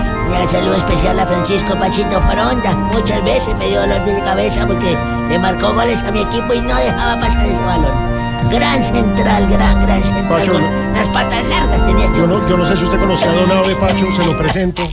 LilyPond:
<<
  \new Staff \with { instrumentName = "Pipe organ" } { \time 3/4 \key bes \major \tempo 4 = 124 ees''16 c'''16 f'16 c'''16 f'16 ees''16 f''16 c'''16 f''16 c'''16 f''16 ees''16 | d''16 bes''16 f'16 bes''16 f'16 d''16 f''16 bes''16 ees''16 bes''16 ees'16 bes''16 | c''16 a''16 f'16 a''16 f'16 c''16 f''16 a''16 f''16 a''16 f''16 c''16 | f''16 f'16 d''16 bes''16 d''16 f'16 d''16 bes''16 f''16 f'16 d''16 bes''16 |
g''16 g'16 ees''16 bes''16 ees''16 g'16 ees''16 bes''16 g''16 g'16 ees''16 bes''16 | f''16 f'16 d''16 bes''16 d''16 f'16 d''16 bes''16 f''16 f'16 d''16 bes''16 | f''16 f'16 d''16 bes''16 d''16 f'16 d''16 bes''16 f''16 f'16 d''16 bes''16 | e''16 e'16 c''16 bes''16 c''16 e'16 c''16 bes''16 e''16 e'16 c''16 bes''16 |
f''16 f'16 c''16 c'''16 c''16 f'16 c''16 c'''16 f''16 f'16 c''16 c'''16 | bes''16 bes'16 ees''16 bes''16 c'''16 c''16 e''16 bes''16 c'''16 c''16 ees''16 a''16 | }
  \new Staff \with { instrumentName = "Pipe organ" } { \time 3/4 \key bes \major << { a,8 c'8 ees'8 c'8 a8 c'8 | aes,8 bes8 d'8 bes8 g,4 | f,8 c'8 r8 c'8 c8 c'8 | bes,4 bes16 r8. bes16 r8 bes16 |
bes,4 bes16 r8. bes16 r8 bes16 | bes,4 bes16 r8. bes16 r8 bes16 | g,4 bes16 r8. bes16 r8 bes16 | g,4 c'16 r8. c'16 r8 c'16 |
a,4 c'16 r8. c'16 r8 c'16 | g,4 g,4 f,4 | } \\ { a,,2. | aes,,2 g,,4 | f,,2. | bes,,2. |
bes,,2. | bes,,2. | g,,2. | g,,2. |
a,,2. | g,,4 g,,4 f,,4 | } >> }
>>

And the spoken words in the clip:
Un saludo especial a Francisco Pachito Foronda. Muchas veces me dio dolor de cabeza porque le marcó goles a mi equipo y no dejaba pasar ese balón. Gran central, gran, gran central. Pacho, con las patas largas tenía este Yo no, hombre. yo no sé si usted conocía a Don Ave, Pacho, se lo presento.